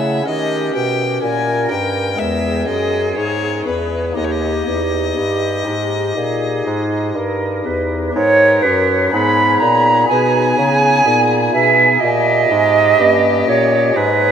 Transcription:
Already playing: pipe organ C#3 A3 E4 C#5, bassoon C#3, violin E5
0.24 pipe organ D#3 C#4 A#4, bassoon D#3, flute G4, violin D#5
0.74 bassoon B2, pipe organ B2, violin G5
1.21 bassoon A#2, pipe organ A#2, flute A#4, violin G#5
1.70 bassoon G2, pipe organ G2, violin G5
2.15 pipe organ G#3 B3 G#4, flute G#4, violin E5
2.19 bassoon E2, pipe organ E2
2.67 pipe organ F#2, bassoon F#2, violin D#5
3.16 pipe organ G#2, bassoon G#2, violin C#5
3.66 pipe organ E2, bassoon E2, violin B4
4.12 pipe organ A#3 D#4 G4, flute G4
4.16 pipe organ D#2, bassoon D#2, violin D#5
4.24 violin C#5
4.31 violin D#5
4.67 pipe organ E2, bassoon E2
5.15 bassoon G2, pipe organ G2, flute G4
5.66 bassoon G#2, pipe organ G#2
6.15 bassoon A#2, pipe organ A#2, flute G#4
6.66 pipe organ G#2, bassoon G#2
7.14 pipe organ G2, bassoon G2, flute A#4
7.63 bassoon E2, pipe organ E2, flute B4
8.13 bassoon G#2, pipe organ G#2, violin A#4, flute C#5
8.62 bassoon F#2, pipe organ F#2, flute B4
9.10 bassoon G#2, pipe organ G#2 B3 D#4 G#4, violin G#4, flute B5
9.59 bassoon A#2, pipe organ A#2, flute A#5
10.07 pipe organ B2 B3 D#4 G#4, bassoon B2, flute G#5
10.58 pipe organ C#3, bassoon C#3
11.06 pipe organ A#2 B3 D#4 G#4, bassoon A#2
11.52 pipe organ B2, bassoon B2, flute E5
12.00 pipe organ A#2, bassoon A#2, violin G4, flute D#5
12.50 pipe organ G#2, bassoon G#2
12.99 pipe organ G2 A#3 C#4 G4, bassoon G2
13.47 pipe organ A#2, bassoon A#2, flute C#5
13.96 pipe organ G#2, bassoon G#2, violin G#4, flute B4

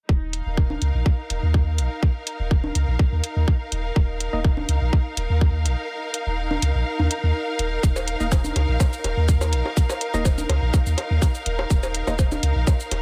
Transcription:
0.09 sub bass D#1, string section D#4, kick
0.33 closed hi-hat
0.39 string section F5
0.46 sub bass D#1
0.51 string section A#4
0.57 kick
0.70 high conga
0.82 sub bass C#2, closed hi-hat
0.94 sub bass A#1
1.06 kick
1.30 sub bass D#1, closed hi-hat
1.43 sub bass D#2
1.54 kick
1.78 sub bass A#1, closed hi-hat
2.03 kick
2.27 closed hi-hat
2.39 sub bass D#1
2.51 kick
2.64 high conga
2.75 sub bass C#2, closed hi-hat
2.88 sub bass A#1
2.99 kick
3.12 sub bass D#2
3.24 closed hi-hat
3.36 sub bass D#2
3.48 kick
3.72 sub bass D#1, closed hi-hat
3.96 sub bass D#1, kick
4.20 closed hi-hat
4.33 sub bass D#1, synth stab A#3 D#4 D#5
4.44 kick
4.57 high conga
4.69 sub bass C#2, closed hi-hat
4.81 sub bass A#1
4.93 kick
5.17 sub bass D#1, closed hi-hat
5.30 sub bass D#2
5.41 kick
5.65 sub bass A#1, closed hi-hat
6.14 closed hi-hat
6.27 sub bass D#1
6.51 high conga
6.62 sub bass C#2, closed hi-hat
6.75 sub bass A#1
6.99 sub bass D#2, high conga
7.11 closed hi-hat
7.23 sub bass D#2
7.59 sub bass D#1, closed hi-hat
7.83 sub bass D#1, kick, shaker
7.96 cowbell, high bongo, shaker
8.08 closed hi-hat
8.20 sub bass D#1, synth stab A#3 D#4 D#5, shaker
8.32 kick, cowbell, high bongo, shaker
8.44 high conga, shaker
8.56 sub bass C#2, closed hi-hat, high bongo
8.69 sub bass A#1
8.80 kick, high bongo, shaker
8.93 shaker
9.04 sub bass D#1, closed hi-hat, high bongo
9.17 sub bass D#2
9.28 kick, shaker
9.41 high bongo, shaker
9.53 sub bass A#1, closed hi-hat
9.65 high bongo
9.77 kick, shaker
9.89 cowbell, high bongo, shaker
10.01 closed hi-hat
10.14 sub bass D#1, synth stab A#3 D#4 D#5, high bongo, shaker
10.25 kick, cowbell, shaker
10.38 high conga, shaker
10.49 sub bass C#2, closed hi-hat, high bongo
10.62 sub bass A#1
10.74 kick, high bongo, shaker
10.86 sub bass D#2, shaker
10.98 closed hi-hat, high bongo
11.11 sub bass D#2
11.22 kick, high bongo, shaker
11.35 shaker
11.46 sub bass D#1, closed hi-hat
11.59 high bongo
11.70 sub bass D#1, kick, shaker
11.83 cowbell, high bongo, shaker
11.94 closed hi-hat
12.07 sub bass D#1, synth stab A#3 D#4 D#5, high bongo, shaker
12.19 kick, cowbell, shaker
12.31 high bongo, high conga, shaker
12.43 sub bass C#2, closed hi-hat
12.56 sub bass A#1
12.67 kick, high bongo, shaker
12.80 shaker
12.91 sub bass D#1, closed hi-hat, high bongo

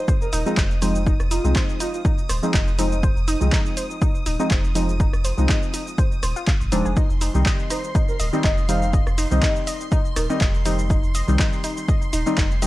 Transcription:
Already playing: synth stab F3 G#3 C4 D#4, string machine D#6
0.08 synth pluck C5, kick, shaker
0.22 soft synth lead A#4, shaker
0.33 sub bass D#1, synth pluck D#4, soft synth lead A#4, open hi-hat, shaker
0.46 synth stab F3 G#3 C4 D#4, shaker
0.57 sub bass F1, synth pluck D#4, kick, clap, shaker
0.71 shaker
0.82 synth stab F3 G#3 C4 D#4, synth pluck C5, open hi-hat, shaker
0.95 shaker
1.06 synth pluck D#4, kick, shaker
1.20 sub bass F1, cross-stick, shaker
1.31 synth pluck D#4, soft synth lead F4, open hi-hat, shaker
1.44 sub bass C2, synth stab F3 G#3 C4 D#4, shaker
1.56 synth pluck C5, kick, clap, shaker
1.69 shaker
1.80 synth pluck D#4, soft synth lead F4, open hi-hat, shaker
1.94 soft synth lead F4, shaker
2.05 synth pluck D#4, kick, shaker
2.18 shaker
2.29 sub bass D#1, synth pluck C5, cross-stick, open hi-hat, shaker
2.43 synth stab F3 G#3 C4 D#4, shaker
2.54 sub bass F1, synth pluck D#4, kick, clap, shaker
2.68 shaker
2.78 synth stab F3 G#3 C4 D#4, synth pluck D#4, open hi-hat, shaker
2.92 shaker
3.03 synth pluck C5, kick, shaker
3.17 sub bass F1, shaker
3.28 synth pluck D#4, open hi-hat, shaker
3.41 sub bass C2, synth stab F3 G#3 C4 D#4, shaker
3.52 synth pluck D#4, kick, clap, shaker
3.66 shaker
3.77 synth pluck C5, open hi-hat, shaker
3.90 shaker
4.02 synth pluck D#4, kick, shaker
4.15 shaker
4.26 sub bass D#1, synth pluck D#4, open hi-hat, shaker
4.39 synth stab F3 G#3 C4 D#4, shaker
4.51 sub bass F1, synth pluck C5, kick, clap, shaker
4.64 shaker
4.75 synth stab F3 G#3 C4 D#4, synth pluck D#4, open hi-hat, shaker
4.89 shaker
5.00 synth pluck D#4, kick, shaker
5.13 sub bass F1, cross-stick, shaker
5.24 synth pluck C5, open hi-hat, shaker
5.37 sub bass C2, synth stab F3 G#3 C4 D#4, shaker
5.49 synth pluck D#4, kick, clap, shaker
5.63 shaker
5.74 synth pluck D#4, open hi-hat, shaker
5.87 shaker
5.98 synth pluck C5, kick, shaker
6.12 shaker
6.23 sub bass D#1, synth pluck C5, cross-stick, open hi-hat, shaker
6.36 synth pluck F4, shaker
6.47 synth pluck F5, kick, clap, shaker
6.61 sub bass G#1, shaker
6.72 sub bass D#1, synth stab F3 G#3 C4 D4, synth pluck D#4, open hi-hat, shaker
6.85 sub bass F1, synth pluck G#4, shaker
6.97 synth pluck D#4, string machine C6, kick, shaker
7.10 sub bass F1, shaker
7.21 synth pluck D#4, open hi-hat, shaker
7.34 sub bass C2, synth stab D#3 G3 C4 D#4, shaker
7.46 synth pluck D#5, kick, clap, shaker
7.59 shaker
7.70 synth pluck D#4, soft synth lead C5, open hi-hat, shaker
7.84 shaker
7.95 synth pluck D#4, kick, shaker
8.08 soft synth lead A#4, shaker
8.20 sub bass D#1, soft synth lead A#4, synth pluck D#5, open hi-hat, shaker
8.33 synth stab D#3 G3 C4 D#4, shaker
8.44 sub bass F1, synth pluck D#4, soft synth lead D#5, kick, clap, shaker
8.58 shaker
8.68 synth stab D#3 G3 C4 D#4, synth pluck D#4, soft synth lead F5, open hi-hat, shaker
8.82 shaker
8.93 synth pluck D#5, kick, shaker
9.07 sub bass F1, cross-stick, shaker
9.18 synth pluck D#4, open hi-hat, shaker
9.31 sub bass C2, synth stab D#3 G3 C4 D#4, soft synth lead D#5, shaker
9.43 synth pluck D#4, kick, clap, shaker
9.56 shaker
9.67 synth pluck D#5, open hi-hat, shaker
9.81 shaker
9.92 synth pluck D#4, kick, shaker
10.05 shaker
10.16 sub bass D#1, synth pluck D#4, soft synth lead A#4, cross-stick, open hi-hat, shaker
10.29 synth stab D#3 G3 C4 D#4, soft synth lead A#4, shaker
10.41 sub bass F1, synth pluck D#5, kick, clap, shaker
10.54 shaker
10.65 synth stab D#3 G3 C4 D#4, synth pluck D#4, open hi-hat, shaker
10.79 shaker
10.90 synth pluck D#4, kick, shaker
11.03 sub bass F1, shaker
11.15 synth pluck D#5, open hi-hat, shaker
11.27 sub bass C2, synth stab D#3 G3 C4 D#4, shaker
11.39 synth pluck D#4, kick, clap, shaker
11.53 shaker
11.64 synth pluck D#4, open hi-hat, shaker
11.77 shaker
11.88 synth pluck D#5, kick, shaker
12.02 shaker
12.13 sub bass D#1, synth pluck D#4, open hi-hat, shaker
12.26 synth stab D#3 G3 C4 D#4, shaker
12.38 sub bass F1, synth pluck D#4, kick, clap, shaker
12.51 shaker
12.62 synth stab D#3 G3 C4 D#4, synth pluck D#5, open hi-hat, shaker

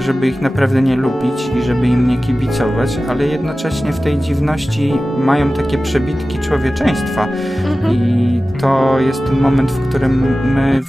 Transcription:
Already playing: tine electric piano F#3 G#3 B3 C#4 F#4, alto saxophone F#4
0.55 slap bass G#2
1.02 tine electric piano D3 A3 B3 C#4 F#4, alto saxophone A4
1.52 slap bass B1
2.00 alto saxophone F#4
2.25 slap bass A1
2.47 tine electric piano E3 A3 B3 C#4 G#4, alto saxophone G#4
2.96 slap bass A1, alto saxophone F#4
3.45 alto saxophone E4
3.71 slap bass C#2
3.94 slap bass E2
4.42 slap bass C#2
4.68 slap bass A2
4.89 tine electric piano E3 A3 C#4 D4 F#4, alto saxophone A4
5.38 slap bass D2
5.87 alto saxophone F#4
6.12 slap bass D2
6.36 alto saxophone G#4
6.82 slap bass C#2, tine electric piano F#3 G#3 B3 C#4 F#4, alto saxophone G#4
7.33 alto saxophone F#4
7.57 slap bass F#2
7.80 slap bass G#2
8.29 slap bass F#2
8.54 slap bass C#3
8.76 tine electric piano D3 A3 B3 C#4 F#4, alto saxophone A4
9.25 slap bass B1
9.75 alto saxophone F#4
9.99 slap bass A1
10.21 tine electric piano E3 A3 B3 C#4 G#4, alto saxophone G#4
10.71 slap bass A1, alto saxophone F#4

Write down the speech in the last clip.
żeby ich naprawdę nie lubić i żeby im nie kibicować, ale jednocześnie w tej dziwności mają takie przebitki człowieczeństwa. Mhm. I to jest ten moment, w którym my